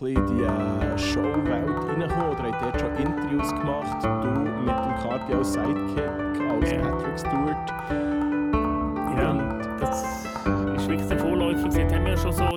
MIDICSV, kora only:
0, 0, Header, 1, 2, 480
1, 0, Start_track
1, 0, Key_signature, 1, "major"
1, 0, Tempo, 428571
1, 179, Time_signature, 12, 3, 24, 8
1, 14009, End_track
2, 0, Start_track
2, 0, Title_t, "Kora"
2, 0, Program_c, 0, 46
2, 176, Note_on_c, 0, 43, 81
2, 430, Note_on_c, 0, 74, 52
2, 666, Note_on_c, 0, 76, 62
2, 909, Note_on_c, 0, 50, 78
2, 1143, Note_off_c, 0, 74, 0
2, 1148, Note_on_c, 0, 74, 67
2, 1386, Note_on_c, 0, 72, 59
2, 1630, Note_on_c, 0, 52, 70
2, 1682, Note_off_c, 0, 43, 0
2, 1682, Note_off_c, 0, 50, 0
2, 1824, Note_off_c, 0, 76, 0
2, 1873, Note_on_c, 0, 66, 54
2, 2108, Note_on_c, 0, 69, 60
2, 2347, Note_on_c, 0, 67, 70
2, 2389, Note_off_c, 0, 74, 0
2, 2583, Note_off_c, 0, 67, 0
2, 2588, Note_on_c, 0, 67, 63
2, 2655, Note_off_c, 0, 66, 0
2, 2716, Note_off_c, 0, 72, 0
2, 2830, Note_on_c, 0, 71, 69
2, 3069, Note_on_c, 0, 50, 76
2, 3129, Note_off_c, 0, 52, 0
2, 3308, Note_off_c, 0, 69, 0
2, 3312, Note_on_c, 0, 69, 48
2, 3549, Note_off_c, 0, 71, 0
2, 3554, Note_on_c, 0, 71, 60
2, 3799, Note_on_c, 0, 57, 76
2, 4029, Note_off_c, 0, 69, 0
2, 4034, Note_on_c, 0, 69, 58
2, 4170, Note_off_c, 0, 67, 0
2, 4274, Note_on_c, 0, 67, 64
2, 4519, Note_on_c, 0, 45, 82
2, 4574, Note_off_c, 0, 50, 0
2, 4749, Note_off_c, 0, 71, 0
2, 4754, Note_on_c, 0, 71, 51
2, 4991, Note_on_c, 0, 74, 63
2, 5230, Note_on_c, 0, 60, 70
2, 5477, Note_on_c, 0, 72, 59
2, 5509, Note_off_c, 0, 69, 0
2, 5544, Note_off_c, 0, 71, 0
2, 5717, Note_on_c, 0, 76, 65
2, 5856, Note_off_c, 0, 67, 0
2, 5957, Note_on_c, 0, 43, 72
2, 6019, Note_off_c, 0, 45, 0
2, 6036, Note_off_c, 0, 57, 0
2, 6199, Note_off_c, 0, 74, 0
2, 6204, Note_on_c, 0, 74, 56
2, 6444, Note_off_c, 0, 76, 0
2, 6448, Note_on_c, 0, 76, 60
2, 6687, Note_on_c, 0, 50, 75
2, 6807, Note_off_c, 0, 72, 0
2, 6929, Note_off_c, 0, 74, 0
2, 6933, Note_on_c, 0, 74, 57
2, 7165, Note_on_c, 0, 72, 63
2, 7246, Note_off_c, 0, 60, 0
2, 7410, Note_on_c, 0, 52, 84
2, 7461, Note_off_c, 0, 43, 0
2, 7461, Note_off_c, 0, 50, 0
2, 7606, Note_off_c, 0, 76, 0
2, 7642, Note_on_c, 0, 66, 57
2, 7883, Note_on_c, 0, 69, 67
2, 8115, Note_on_c, 0, 67, 74
2, 8174, Note_off_c, 0, 74, 0
2, 8362, Note_off_c, 0, 67, 0
2, 8367, Note_on_c, 0, 67, 60
2, 8434, Note_off_c, 0, 66, 0
2, 8495, Note_off_c, 0, 72, 0
2, 8606, Note_on_c, 0, 71, 68
2, 8847, Note_on_c, 0, 50, 77
2, 8901, Note_off_c, 0, 52, 0
2, 9082, Note_off_c, 0, 69, 0
2, 9087, Note_on_c, 0, 69, 51
2, 9311, Note_off_c, 0, 71, 0
2, 9316, Note_on_c, 0, 71, 58
2, 9554, Note_on_c, 0, 57, 82
2, 9949, Note_off_c, 0, 67, 0
2, 10035, Note_on_c, 0, 67, 57
2, 10271, Note_on_c, 0, 45, 78
2, 10338, Note_off_c, 0, 50, 0
2, 10512, Note_off_c, 0, 71, 0
2, 10517, Note_on_c, 0, 71, 57
2, 10563, Note_off_c, 0, 69, 0
2, 10750, Note_on_c, 0, 74, 58
2, 10992, Note_on_c, 0, 60, 75
2, 11240, Note_on_c, 0, 72, 55
2, 11308, Note_off_c, 0, 71, 0
2, 11478, Note_on_c, 0, 76, 68
2, 11617, Note_off_c, 0, 67, 0
2, 11712, Note_on_c, 0, 43, 81
2, 11772, Note_off_c, 0, 45, 0
2, 11791, Note_off_c, 0, 57, 0
2, 11951, Note_on_c, 0, 78, 60
2, 11991, Note_off_c, 0, 74, 0
2, 12188, Note_off_c, 0, 76, 0
2, 12192, Note_on_c, 0, 76, 63
2, 12439, Note_on_c, 0, 50, 79
2, 12571, Note_off_c, 0, 72, 0
2, 12904, Note_off_c, 0, 78, 0
2, 12909, Note_on_c, 0, 78, 61
2, 13008, Note_off_c, 0, 60, 0
2, 13155, Note_on_c, 0, 52, 81
2, 13203, Note_off_c, 0, 43, 0
2, 13203, Note_off_c, 0, 50, 0
2, 13350, Note_off_c, 0, 76, 0
2, 13382, Note_on_c, 0, 69, 64
2, 13626, Note_on_c, 0, 64, 64
2, 13863, Note_on_c, 0, 67, 86
2, 13930, Note_off_c, 0, 78, 0
2, 14009, Note_off_c, 0, 52, 0
2, 14009, Note_off_c, 0, 64, 0
2, 14009, Note_off_c, 0, 67, 0
2, 14009, Note_off_c, 0, 69, 0
2, 14009, End_track
0, 0, End_of_file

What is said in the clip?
bisschen in die äh, Showwelt reingekommen oder habt ihr dort schon Interviews gemacht? Du mit dem Carpi als Sidekick, als Ja. Patrick Stewart. Ja, Und- das ist wirklich der Vorläufer gewesen. Haben wir schon so,